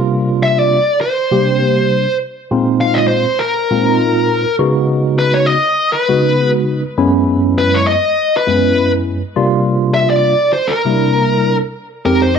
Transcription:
Already playing: tine electric piano C3 G3 A#3 D4 F4
0.43 lead electric guitar E5
0.59 lead electric guitar D5
1.01 lead electric guitar C5
1.31 tine electric piano C3 G3 A#3 D4 G4
2.51 tine electric piano A#2 G#3 C4 D#4 F4
2.81 lead electric guitar F5
2.94 lead electric guitar D#5
3.08 lead electric guitar C5
3.39 lead electric guitar A#4
3.71 tine electric piano A#2 G#3 C4 D#4 F4
4.59 tine electric piano C#3 G#3 B3 D#4 F#4
5.19 lead electric guitar B4
5.34 lead electric guitar C#5
5.46 lead electric guitar D#5
5.92 lead electric guitar B4
6.09 tine electric piano C#3 G#3 B3 D#4 F#4
6.98 tine electric piano F#2 G#3 B3 C#4 E4
7.58 lead electric guitar B4
7.74 lead electric guitar C#5
7.87 lead electric guitar D#5
8.37 lead electric guitar B4
8.47 tine electric piano F#2 G#3 B3 C#4 E4
9.36 tine electric piano C3 G3 A#3 D4 F4
9.94 lead electric guitar E5
10.10 lead electric guitar D5
10.53 lead electric guitar C5
10.67 lead electric guitar A#4
10.85 tine electric piano C3 G3 A#3 D4 E4
12.05 tine electric piano F2 G#3 C4 D#4 G4, lead electric guitar A#4
12.22 lead electric guitar C5

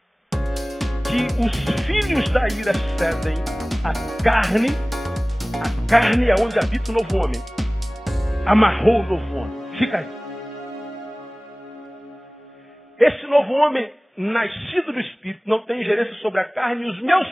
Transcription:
0.32 analog synth bass C#2, ambient pad C#4, grand piano C#4 F4 G#4 C5 C#5, kick, closed hi-hat, tambourine
0.46 closed hi-hat
0.56 snare, closed hi-hat, open hi-hat, tambourine
0.70 closed hi-hat, tambourine
0.81 grand piano C#4 F4 G#4 C5 C#5, kick, snare, closed hi-hat, tambourine
0.85 ambient pad G#4
0.96 ambient pad F5
1.05 grand piano C#4 F4 G#4 C5 C#5, closed hi-hat, open hi-hat, tambourine
1.18 analog synth bass G#1, grand piano C#4 F4 G#4 C5 C#5, ambient pad D#5, closed hi-hat, tambourine
1.29 kick, closed hi-hat, tambourine
1.43 snare, closed hi-hat
1.53 analog synth bass C#2, snare, closed hi-hat, open hi-hat, tambourine
1.66 grand piano C#4 F4 G#4 C5 C#5, closed hi-hat, tambourine
1.77 kick, snare, closed hi-hat, tambourine
1.91 analog synth bass C#2
2.02 analog synth bass C#2, closed hi-hat, open hi-hat, tambourine
2.15 grand piano C#4 F4 G#4 C5 C#5, closed hi-hat, tambourine
2.26 analog synth bass D#2, ambient pad D#4, kick, closed hi-hat, tambourine
2.46 ambient pad A#4, tambourine
2.50 snare, closed hi-hat, open hi-hat
2.63 open hi-hat, tambourine
2.74 grand piano C#4 D#4 F#4 A#4 C#5, kick, snare, closed hi-hat, tambourine
2.88 snare
2.98 grand piano C#4 D#4 F#4 A#4 C#5, closed hi-hat, open hi-hat, tambourine
3.11 analog synth bass A#1, grand piano C#4 D#4 F#4 A#4 C#5, closed hi-hat, tambourine
3.23 kick, closed hi-hat, tambourine
3.36 closed hi-hat
3.46 analog synth bass D#1, grand piano C#4 D#4 F#4 A#4 F5, closed hi-hat, open hi-hat, tambourine
3.60 analog synth bass D#2, closed hi-hat, tambourine
3.70 kick, snare, closed hi-hat, tambourine
3.84 analog synth bass A#1
3.95 analog synth bass D#2, grand piano C#4 D#4 F#4 A#4 F5, closed hi-hat, open hi-hat, tambourine
4.08 grand piano C#4 D#4 F#4 A#4 C#5, tambourine
4.19 analog synth bass A#1, kick, closed hi-hat, tambourine
4.33 closed hi-hat
4.43 snare, closed hi-hat, open hi-hat, tambourine
4.57 closed hi-hat, tambourine
4.68 grand piano C#4 F4 G#4 A#4 C#5, kick, snare, closed hi-hat, tambourine
4.78 ambient pad F5
4.92 grand piano C#4 F4 G#4 A#4 C#5, closed hi-hat, open hi-hat, tambourine
5.05 analog synth bass F2, grand piano C#4 F4 G#4 A#4 C#5, ambient pad C#6, closed hi-hat, tambourine
5.16 kick, closed hi-hat, tambourine
5.29 snare, closed hi-hat
5.40 analog synth bass A#1, snare, closed hi-hat, open hi-hat, tambourine
5.54 grand piano C#4 F4 G#4 A#4 F5, closed hi-hat, tambourine
5.64 kick, snare, closed hi-hat, tambourine
5.78 analog synth bass A#1
5.89 analog synth bass A#1, closed hi-hat, open hi-hat, tambourine
6.02 grand piano C#4 F4 G#4 A#4 C#5, closed hi-hat, tambourine
6.13 ambient pad F#4, kick, closed hi-hat
6.34 ambient pad C#5, snare, open hi-hat
6.51 open hi-hat
6.61 kick, snare, closed hi-hat
6.75 ambient pad G#5, closed hi-hat
6.86 open hi-hat
6.99 closed hi-hat
7.10 kick, closed hi-hat
7.23 closed hi-hat
7.34 open hi-hat
7.47 closed hi-hat
7.58 kick, snare, closed hi-hat
7.82 open hi-hat
7.96 closed hi-hat
8.06 analog synth bass C#2, ambient pad C#4, grand piano C#4 F4 G#4 C5 C#5, kick, floor tom, open hi-hat
8.14 ambient pad G#4
8.22 ambient pad D#5
8.29 ambient pad F5

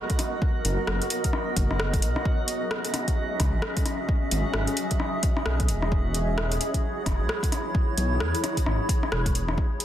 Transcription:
Already playing: synth texture F#3 F#4, ambient pad B3 F#4 A#4 D#5
0.10 kick, closed hi-hat
0.19 cross-stick, closed hi-hat
0.42 kick
0.65 detuned saw bass F#1, closed hi-hat
0.87 detuned saw bass F#1, cross-stick
1.02 closed hi-hat
1.10 closed hi-hat
1.24 kick, closed hi-hat
1.33 cross-stick
1.56 detuned saw bass F#1, kick, closed hi-hat
1.71 cross-stick
1.80 cross-stick
1.93 detuned saw bass F#1, kick, closed hi-hat
2.02 detuned saw bass B1, closed hi-hat
2.16 cross-stick
2.25 ambient pad C#4 G#4 E5, kick
2.48 closed hi-hat
2.71 cross-stick
2.85 closed hi-hat
2.94 cross-stick, closed hi-hat
3.08 kick, closed hi-hat
3.40 detuned saw bass C#2, kick, cross-stick, closed hi-hat
3.54 detuned saw bass G#1
3.62 cross-stick
3.77 kick, closed hi-hat
3.86 cross-stick, closed hi-hat
4.09 kick
4.31 detuned saw bass G#1, closed hi-hat
4.54 detuned saw bass G#1, cross-stick
4.67 closed hi-hat
4.77 closed hi-hat
4.91 kick, closed hi-hat
5.00 cross-stick
5.23 kick, closed hi-hat
5.37 cross-stick
5.46 detuned saw bass B1, cross-stick
5.60 kick, closed hi-hat
5.68 detuned saw bass E1, closed hi-hat
5.82 cross-stick
5.92 ambient pad E4 C#5, kick
6.14 closed hi-hat
6.38 cross-stick
6.52 closed hi-hat
6.61 closed hi-hat
6.74 kick, closed hi-hat
7.06 detuned saw bass E1, kick, cross-stick, closed hi-hat
7.20 detuned saw bass B1
7.29 cross-stick
7.43 kick, closed hi-hat
7.52 cross-stick, closed hi-hat
7.75 kick
7.98 detuned saw bass B1, closed hi-hat
8.20 detuned saw bass E2, cross-stick
8.35 closed hi-hat
8.44 cross-stick, closed hi-hat
8.57 kick, closed hi-hat
8.66 detuned saw bass G#1, cross-stick
8.89 kick, closed hi-hat
9.03 cross-stick
9.12 detuned saw bass E1, cross-stick
9.26 kick, closed hi-hat
9.35 closed hi-hat
9.49 cross-stick
9.58 ambient pad G#3 D#4 F#4 B4, kick
9.80 closed hi-hat

